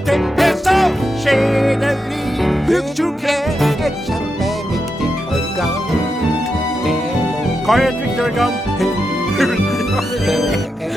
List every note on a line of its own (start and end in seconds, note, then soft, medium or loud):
0.00 0.25 G1 medium
0.00 0.24 G2 medium
0.00 0.24 G2 soft
0.00 0.94 B3 soft
0.00 0.94 E4 soft
0.00 0.95 B4 soft
0.06 0.21 B4 medium
0.22 0.28 C5 medium
0.35 0.84 B3 medium
0.35 0.84 E4 medium
0.35 0.84 B4 medium
0.35 0.67 D5 medium
0.67 0.98 E5 medium
0.95 2.18 B3 soft
0.95 2.18 E4 soft
0.95 2.19 B4 soft
0.99 1.49 B1 medium
0.99 1.48 B2 medium
0.99 1.48 B2 soft
0.99 1.63 G5 medium
1.61 2.08 B3 medium
1.61 2.08 E4 medium
1.61 2.08 B4 medium
1.61 3.17 F#5 medium
2.19 2.73 B1 medium
2.19 3.41 B3 soft
2.19 3.43 D#4 soft
2.19 3.43 B4 soft
2.24 2.73 B2 medium
2.24 2.73 B2 soft
2.85 3.32 B3 medium
2.85 3.32 D#4 medium
2.85 3.32 B4 medium
3.43 5.86 B3 medium
3.43 5.87 G4 medium
3.43 5.87 B4 medium
3.47 3.55 E1 medium
3.47 3.55 E2 medium
3.47 3.75 E2 medium
3.47 3.62 E3 medium
3.47 3.76 E5 loud
3.47 3.80 E5 medium
3.63 3.79 G3 medium
3.78 3.86 E1 medium
3.78 4.06 E2 medium
3.78 3.86 E2 medium
3.78 3.94 E3 medium
3.78 3.93 F#5 loud
3.78 3.92 F#5 medium
3.93 4.09 G3 medium
3.93 4.08 G5 medium
3.93 4.10 G5 medium
4.08 4.17 E1 medium
4.08 4.36 E2 medium
4.08 4.16 E2 medium
4.08 4.23 E3 medium
4.08 4.17 A5 medium
4.08 4.39 A5 loud
4.24 4.40 G3 medium
4.39 4.48 E1 medium
4.39 4.47 E2 medium
4.39 4.67 E2 medium
4.39 4.55 E3 medium
4.39 4.55 B5 loud
4.39 4.55 B5 medium
4.54 4.70 G3 medium
4.54 4.69 C6 medium
4.54 4.70 C6 medium
4.69 4.78 E1 medium
4.69 4.77 E2 medium
4.69 4.97 E2 medium
4.69 4.84 E3 medium
4.69 5.28 E5 medium
4.69 4.77 B5 medium
4.69 5.01 B5 loud
4.85 5.01 G3 medium
5.00 5.09 E1 medium
5.00 5.08 E2 medium
5.00 5.28 E2 medium
5.00 5.16 E3 medium
5.00 5.06 C6 medium
5.00 5.16 C6 loud
5.17 5.32 G3 medium
5.17 5.23 D6 medium
5.17 5.32 D6 medium
5.31 5.40 E1 medium
5.31 5.39 E2 medium
5.31 5.59 E2 medium
5.31 5.46 E3 medium
5.31 5.91 G5 medium
5.31 5.61 E6 medium
5.31 5.61 E6 loud
5.46 5.62 G3 medium
5.61 5.70 E1 medium
5.61 5.89 E2 medium
5.61 5.70 E2 medium
5.61 5.77 E3 medium
5.61 5.78 D6 medium
5.61 5.77 D6 loud
5.77 5.92 G3 medium
5.77 5.93 C6 medium
5.77 5.92 C6 loud
5.87 6.19 D#2 medium
5.87 7.08 B3 medium
5.87 7.09 F#4 medium
5.87 7.09 B4 medium
5.92 6.00 D#2 medium
5.92 6.06 D#4 medium
5.92 7.72 F#5 loud
5.92 6.25 B5 medium
5.92 6.23 B5 loud
6.07 6.22 B3 medium
6.22 6.50 D#2 medium
6.22 6.30 D#2 medium
6.22 6.38 D#4 medium
6.22 6.53 A5 loud
6.22 6.53 A5 medium
6.37 6.53 B3 medium
6.52 6.60 D#2 medium
6.52 6.80 D#2 medium
6.52 6.61 D#2 medium
6.52 6.67 D#4 medium
6.52 6.83 B5 loud
6.52 6.84 B5 medium
6.69 6.84 B3 medium
6.83 7.11 D#2 medium
6.83 6.91 D#2 medium
6.83 6.92 D#2 medium
6.83 6.99 D#4 medium
6.83 7.01 C6 medium
6.83 6.89 C6 loud
6.99 7.14 B3 medium
6.99 7.14 B5 medium
7.09 8.29 B3 medium
7.09 8.30 E4 medium
7.09 8.31 B4 medium
7.13 7.23 E1 medium
7.13 7.41 E2 medium
7.13 7.21 E2 medium
7.13 7.29 G3 medium
7.13 7.22 A5 medium
7.13 7.46 A5 medium
7.30 7.45 B3 medium
7.44 7.53 E1 medium
7.44 7.52 E2 medium
7.44 7.72 E2 medium
7.44 7.60 G3 medium
7.44 7.60 G5 medium
7.44 7.61 G5 medium
7.59 7.75 B3 medium
7.59 7.77 F#5 medium
7.59 7.75 F#5 medium
7.74 7.83 E1 medium
7.74 8.02 E2 medium
7.74 7.83 E2 medium
7.74 7.89 G3 medium
7.74 8.35 E5 medium
7.74 7.81 G5 loud
7.74 7.90 G5 medium
7.90 8.06 B3 medium
7.90 7.96 E5 medium
7.90 8.05 E5 medium
8.04 8.12 E1 medium
8.04 8.32 E2 medium
8.04 8.13 E2 medium
8.04 8.21 G3 medium
8.04 8.20 F#5 loud
8.04 8.20 F#5 medium
8.20 8.36 B3 medium
8.20 8.26 E5 medium
8.20 8.36 E5 medium
8.31 10.67 B3 medium
8.31 10.67 D4 medium
8.31 10.67 B4 medium
8.31 10.14 D5 loud
8.35 8.43 G1 medium
8.35 8.63 G2 medium
8.35 8.44 G2 medium
8.35 8.50 D4 medium
8.35 8.65 G5 loud
8.35 8.65 G5 medium
8.51 8.66 B3 medium
8.66 8.74 G1 medium
8.66 8.93 G2 medium
8.66 8.74 G2 medium
8.66 8.82 D4 medium
8.66 8.81 A5 loud
8.66 8.73 A5 medium
8.81 8.97 B3 medium
8.81 8.96 B5 loud
8.81 8.99 B5 medium
8.96 9.04 G1 medium
8.96 9.24 G2 medium
8.96 9.05 G2 medium
8.96 9.11 D4 medium
8.96 9.27 C6 loud
8.96 9.30 C6 loud
9.11 9.27 B3 medium
9.26 9.35 G1 medium
9.26 9.54 G2 medium
9.26 9.35 G2 medium
9.26 9.42 D4 medium
9.26 9.42 D6 loud
9.26 9.44 D6 medium
9.42 9.57 B3 medium
9.42 9.58 E6 loud
9.42 9.60 E6 medium
9.57 9.65 G1 medium
9.57 9.84 G2 medium
9.57 9.65 G2 medium
9.57 9.72 D4 medium
9.57 9.65 D6 loud
9.57 9.89 D6 medium
9.73 9.88 B3 medium
9.87 9.95 G1 medium
9.87 10.15 G2 medium
9.87 9.96 G2 medium
9.87 10.03 D4 medium
9.87 10.03 E6 loud
9.87 10.05 E6 medium
10.03 10.18 B3 medium
10.03 10.18 F#6 loud
10.03 10.18 F#6 medium
10.18 10.26 G1 medium
10.18 10.45 G2 medium
10.18 10.26 G2 medium
10.18 10.33 D4 medium
10.18 10.67 B4 medium
10.18 10.48 G6 loud
10.18 10.50 G6 loud
10.34 10.49 B3 medium
10.48 10.56 G1 medium
10.48 10.67 G2 medium
10.48 10.57 G2 medium
10.48 10.64 D4 medium
10.48 10.55 F#6 loud
10.48 10.66 F#6 loud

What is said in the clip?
en Ikke er et kjempeviktig organ. Det må du Hva er et viktig organ? Huden din. Det er